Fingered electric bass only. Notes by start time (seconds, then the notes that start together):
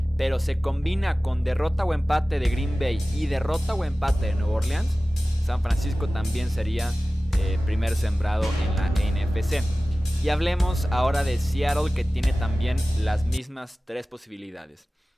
Already playing: D1
0.82 D1
2.45 D1
4.08 D1
5.71 D1
7.34 D1
8.96 D1
10.60 D1
12.24 D1